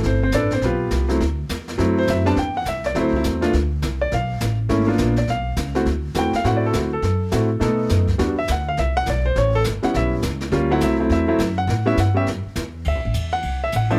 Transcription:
Already playing: grand piano A3 E4 A4
0.03 upright bass G1, grand piano C4 C5, brush sweep, snare
0.23 grand piano C4 C5
0.32 upright bass A1, grand piano D4 A4 B4 D5, snare, hi-hat pedal
0.51 grand piano C4 C5, snare
0.62 upright bass B1, grand piano B3 F4 G4 B4, brush sweep, snare
0.91 upright bass C2, snare, hi-hat pedal
1.08 grand piano F#3 A3 C4 E4, snare
1.20 upright bass D2, brush sweep, snare
1.49 upright bass E2, snare, hi-hat pedal
1.68 snare
1.78 upright bass F#2, grand piano F#3 A3 C4 E4, brush sweep, snare
1.98 grand piano C5
2.07 upright bass F#2, grand piano E5, snare, hi-hat pedal
2.25 grand piano G3 B3 C4 D4 A5, snare
2.36 upright bass E2, grand piano G5, brush sweep, snare
2.57 grand piano F#5
2.65 upright bass C2, grand piano E5, snare, hi-hat pedal
2.84 grand piano D5, snare
2.95 upright bass D2, grand piano F#3 A3 C4 E4, brush sweep, snare
2.99 grand piano C5
3.13 grand piano E4, kick
3.24 upright bass E2, snare, hi-hat pedal
3.41 grand piano A3 B3 D4 F4, snare
3.53 upright bass D2, brush sweep, snare
3.82 upright bass C2, snare, hi-hat pedal
4.01 grand piano D5
4.11 upright bass B1, grand piano F5, brush sweep, snare
4.40 upright bass A1, snare, hi-hat pedal
4.69 upright bass G#1, grand piano A3 A#3 C#4 E4, brush sweep, snare
4.87 grand piano A#3 B3 D4 F4
4.98 upright bass A#1, snare, hi-hat pedal
5.16 grand piano D5, snare
5.27 upright bass B1, grand piano F5, brush sweep, snare
5.56 upright bass C#2, snare, hi-hat pedal
5.75 grand piano A3 C4 E4 F#4, snare
5.85 upright bass D2, brush sweep, snare
6.14 upright bass E2, grand piano A3 C4 E4 F#4, snare, hi-hat pedal
6.19 grand piano G5
6.33 grand piano F5, muted upright bass stroke, snare
6.44 upright bass A2, grand piano A3 C4 E4 F#4 F#5, brush sweep, snare
6.57 grand piano D5
6.66 grand piano A4
6.73 upright bass D2, grand piano F#4, snare, hi-hat pedal
6.93 grand piano A4
7.02 upright bass F#2, brush sweep, snare
7.32 upright bass A2, grand piano A3 C4 E4 F#4, snare, hi-hat pedal
7.60 upright bass B2, grand piano A3 B3 D#4 A4, brush sweep, snare
7.89 upright bass F#2, snare, hi-hat pedal
8.08 kick, snare
8.18 upright bass E2, grand piano G3 B3 D4 F#4, brush sweep, snare
8.39 grand piano E5
8.48 upright bass D2, snare, hi-hat pedal
8.52 grand piano F#5
8.69 grand piano F5
8.77 upright bass C2, grand piano E5, brush sweep, snare
8.97 grand piano F#5
9.06 upright bass B1, grand piano D5, snare, hi-hat pedal
9.26 grand piano C5
9.36 upright bass A1, grand piano C#5, brush sweep, snare
9.55 grand piano A4
9.64 upright bass G1, snare, hi-hat pedal
9.82 grand piano G3 B3 C#4 E4 F#5, muted upright bass stroke, snare
9.94 upright bass B1, grand piano E5, brush sweep, snare
10.22 upright bass C#2, snare, hi-hat pedal
10.41 snare
10.52 upright bass D2, grand piano G3 A#3 C#4 F4, brush sweep, snare
10.71 grand piano F#3 A3 C4 E4 F#5
10.81 upright bass C2, grand piano E5, snare, hi-hat pedal
11.00 grand piano F#3 A3 C4 E4
11.10 upright bass E2, grand piano E5, brush sweep, snare
11.28 grand piano F#3 A3 C4 E4
11.39 upright bass F#2, snare, hi-hat pedal
11.58 grand piano F#5
11.67 upright bass A2, brush sweep, snare
11.86 grand piano G3 B3 C#4 E4 E5
11.97 upright bass G2, grand piano F#5, snare, hi-hat pedal
12.14 grand piano G3 B3 C#4 G4 E5
12.26 upright bass F#2, brush sweep, snare
12.45 muted upright bass stroke
12.55 upright bass E2, snare, hi-hat pedal
12.85 upright bass D2, grand piano E5, ride
12.95 upright bass C2
13.05 upright bass A1
13.14 upright bass E2, hi-hat pedal, ride
13.31 grand piano F#5, ride
13.43 upright bass C2, ride
13.64 grand piano E5
13.72 upright bass A1, hi-hat pedal, ride
13.76 grand piano F#5
13.90 grand piano F3 A3 B3 D4 E5, ride

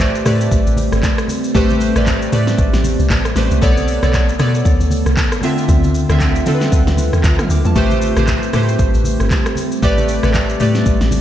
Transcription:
Already playing: log drum bass A1, ambient pad G3 A3 C4, synth keys A3 G4 B4 C5 D5
0.00 kick, clap, low conga, shaker
0.15 shaker
0.25 log drum bass A2, synth keys A3 G4 B4 D5, cross-stick, open hi-hat, high conga, shaker
0.41 shaker
0.51 log drum bass A1, kick, shaker
0.66 log drum bass A1, shaker
0.77 open hi-hat, high conga, shaker
0.92 log drum bass G1, cross-stick, shaker
1.03 kick, clap, high conga, low conga, shaker
1.18 cross-stick, shaker
1.28 open hi-hat, high conga, shaker
1.44 shaker
1.54 log drum bass A1, synth keys A3 G4 B4 C5, kick, low conga, shaker
1.70 high conga, shaker
1.81 open hi-hat, shaker
1.96 log drum bass A1, synth keys A3 G4 B4 D5, cross-stick, high conga, shaker
2.06 kick, clap, low conga, shaker
2.22 shaker
2.32 log drum bass A2, synth keys A3 G4 B4 D5, open hi-hat, high conga, shaker
2.47 snare, shaker
2.58 log drum bass A1, kick, shaker
2.73 log drum bass A1, snare, shaker
2.84 open hi-hat, high conga, shaker
2.99 log drum bass C2, shaker
3.10 log drum bass A1, kick, clap, high conga, low conga, shaker
3.25 cross-stick, shaker
3.35 log drum bass A1, synth keys A3 G4 B4 C5, snare, open hi-hat, high conga, shaker
3.51 log drum bass C2, shaker
3.62 log drum bass B1, ambient pad D3 A3 B3, synth keys B3 A4 C#5 D5, kick, low conga, shaker
3.77 high conga, shaker
3.88 open hi-hat, shaker
4.02 log drum bass B1, synth keys B3 A4 C#5 D5, cross-stick, high conga, shaker
4.13 kick, clap, low conga, shaker
4.29 shaker
4.39 log drum bass B2, synth keys B3 A4 C#5 D5, cross-stick, open hi-hat, high conga, shaker
4.55 shaker
4.65 log drum bass D2, kick, shaker
4.80 log drum bass D2, shaker
4.90 open hi-hat, high conga, shaker
5.06 log drum bass C2, cross-stick, shaker
5.17 kick, clap, high conga, low conga, shaker
5.32 cross-stick, shaker
5.42 synth keys D3 C4 F4 E5, ambient pad C4 F4 E5, open hi-hat, high conga, shaker
5.58 shaker
5.68 log drum bass D2, kick, low conga, shaker
5.84 high conga, shaker
5.95 open hi-hat, shaker
6.09 log drum bass D2, synth keys D3 C4 F4 E5, cross-stick, high conga, shaker
6.20 kick, clap, low conga, shaker
6.36 shaker
6.46 synth keys D3 C4 F4 A4, log drum bass D3, open hi-hat, high conga, shaker
6.55 synth keys B4
6.61 snare, shaker
6.72 log drum bass D2, kick, shaker
6.87 log drum bass D2, snare, shaker
6.97 open hi-hat, high conga, shaker
7.13 log drum bass E2, cross-stick, shaker
7.24 log drum bass D2, kick, clap, high conga, low conga, shaker
7.39 synth keys F6, cross-stick, mid tom, shaker
7.49 log drum bass D2, synth keys D6, open hi-hat, high conga, shaker
7.65 log drum bass E2, synth keys A5, mid tom, shaker
7.75 log drum bass A1, ambient pad G3 A3, synth keys A3 G4 B4 C5, kick, low conga, shaker
7.91 high conga, shaker
8.02 open hi-hat, shaker
8.17 log drum bass A1, synth keys A3 G4 B4 C5, cross-stick, high conga, shaker
8.27 kick, clap, low conga, shaker
8.43 shaker
8.53 log drum bass A2, synth keys A3 G4 B4 C5, cross-stick, open hi-hat, high conga, shaker
8.68 shaker
8.79 log drum bass A1, kick, shaker
8.94 log drum bass A1, shaker
9.04 open hi-hat, high conga, shaker
9.20 log drum bass G1, cross-stick, shaker
9.31 kick, clap, high conga, low conga, shaker
9.46 cross-stick, shaker
9.55 open hi-hat, high conga, shaker
9.72 shaker
9.82 log drum bass A1, synth keys A3 G4 B4 D5, kick, low conga, shaker
9.98 high conga, shaker
10.08 open hi-hat, shaker
10.23 log drum bass A1, synth keys A3 G4 B4 D5, cross-stick, high conga, shaker
10.34 kick, clap, low conga, shaker
10.49 shaker
10.60 log drum bass A2, synth keys A3 G4 B4 D5, open hi-hat, high conga, shaker
10.75 snare, shaker
10.86 log drum bass A1, kick, shaker
11.01 log drum bass A1, snare, shaker
11.11 open hi-hat, high conga, shaker

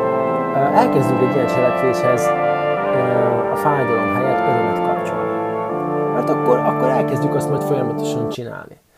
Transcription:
Already playing: euphonium A2, trombone C3, flugelhorn C5, trumpet E5
0.25 euphonium E2
0.60 euphonium G2, trombone D3, flugelhorn C5, trumpet E5
0.97 trombone E3
1.32 euphonium F2, trombone F3, flugelhorn D5
2.04 euphonium F2, trombone D3, trumpet F5
2.42 trumpet F5
2.76 euphonium G2, trombone G3, trumpet A#4, flugelhorn D5
2.85 trumpet C5
2.92 trumpet A#4
3.12 euphonium A2, flugelhorn A4
3.49 euphonium G2, flugelhorn A#4, trumpet D5
3.85 euphonium G2
4.22 euphonium A2, trombone F3, flugelhorn A4, trumpet F5
4.59 euphonium F2
4.96 euphonium A2, trombone E3, flugelhorn A4, trumpet C#5
5.32 euphonium A2
5.69 euphonium D3, trombone F3, flugelhorn A4, trumpet D5
6.06 trombone G3
6.44 trombone A3
7.19 trombone F3
7.58 trombone G3
7.95 trombone A3

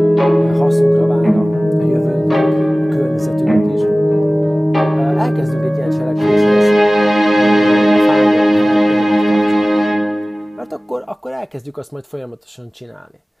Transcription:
Already playing: harp G#2 E3 G#3 E4 G#4 C#5
0.20 viola section E4, violin section G#4 C#5, harp C#5
0.47 harp G#4
0.72 harp C#5
0.99 harp E4
1.26 cello section G#2, harp G#2
1.52 harp D#3
1.80 harp G3
2.05 harp D#4
2.32 viola section D#4, violin section G4 C#5, harp C#5
2.60 harp G4
2.89 harp C#5
3.19 harp D#4
3.49 cello section G#2, harp G#2
3.81 harp D#3
4.11 harp G3
4.43 harp D#4
4.75 viola section D#4, violin section G4 C#5, harp C#5
5.11 harp G4
5.49 harp C#5
5.86 harp D#4
6.21 harp G#2, cello section G#2, viola section D#4, violin section G#4 C5
6.28 harp G#3
6.34 harp D#4
6.41 harp C5
6.48 harp D#5

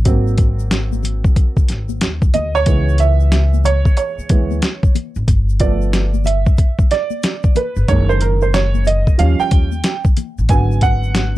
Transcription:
0.05 upright bass G#1, upright piano F#3 A#3 C4, kick, closed hi-hat, shaker
0.27 shaker
0.38 kick, closed hi-hat, shaker
0.59 shaker
0.71 snare, closed hi-hat, high conga, shaker
0.93 high conga, shaker
1.03 closed hi-hat, high conga, low conga, shaker
1.24 kick, shaker
1.36 kick, closed hi-hat, shaker
1.57 kick, shaker
1.69 upright bass G#1, snare, closed hi-hat, shaker
1.89 high conga, shaker
2.01 upright bass D#2, snare, closed hi-hat, shaker
2.22 kick, shaker
2.34 upright bass D2, upright piano D#5, closed hi-hat, high conga, low conga, shaker
2.55 upright piano C#5, shaker
2.66 upright bass C#2, upright piano E3 G#3 B3, kick, closed hi-hat, shaker
2.89 shaker
2.98 upright piano E5, closed hi-hat, shaker
3.20 shaker
3.32 snare, closed hi-hat, high conga, shaker
3.54 high conga, shaker
3.64 upright piano C#5, closed hi-hat, high conga, low conga, shaker
3.85 kick, shaker
3.97 upright piano C#5, closed hi-hat, shaker
4.18 muted upright bass stroke, shaker
4.29 upright bass D2, upright piano E3 G#3 B3, kick, closed hi-hat, shaker
4.51 high conga, shaker
4.62 snare, closed hi-hat, shaker
4.83 kick, shaker
4.95 closed hi-hat, high conga, low conga, shaker
5.16 upright bass G#1, shaker
5.28 upright bass G1, kick, closed hi-hat, shaker
5.49 shaker
5.60 upright piano F3 A3 B3 D5, kick, closed hi-hat, shaker
5.81 shaker
5.93 snare, closed hi-hat, high conga, shaker
6.14 high conga, shaker
6.24 upright piano E5, closed hi-hat, high conga, low conga, shaker
6.46 kick, shaker
6.58 kick, closed hi-hat, shaker
6.79 kick, shaker
6.91 upright piano D5, snare, closed hi-hat, shaker
7.10 high conga, shaker
7.23 snare, closed hi-hat, shaker
7.43 kick, shaker
7.55 upright piano B4, closed hi-hat, high conga, low conga, shaker
7.76 upright bass G1, shaker
7.88 upright bass F#1, upright piano D#3 G#3 A#3 C#5, kick, closed hi-hat, shaker
8.09 upright piano C5, shaker
8.21 upright piano A#4, closed hi-hat, shaker
8.41 upright piano C5, shaker
8.54 upright piano C#5, snare, closed hi-hat, high conga, shaker
8.75 high conga, shaker
8.85 upright piano D#5, closed hi-hat, high conga, low conga, shaker
9.07 kick, shaker
9.18 upright bass D#2, upright piano F3 G3 C#4 F5, closed hi-hat, shaker
9.40 upright piano G5, muted upright bass stroke, shaker
9.51 upright bass D#2, kick, closed hi-hat, shaker
9.72 high conga, shaker
9.84 snare, closed hi-hat, shaker
10.05 kick, shaker
10.17 closed hi-hat, high conga, low conga, shaker
10.38 upright bass A1, shaker
10.49 upright bass G#1, upright piano D3 F#3 B3 G#5, kick, closed hi-hat, shaker
10.72 shaker
10.81 upright piano F#5, kick, closed hi-hat, shaker
11.03 shaker
11.15 snare, closed hi-hat, high conga, shaker

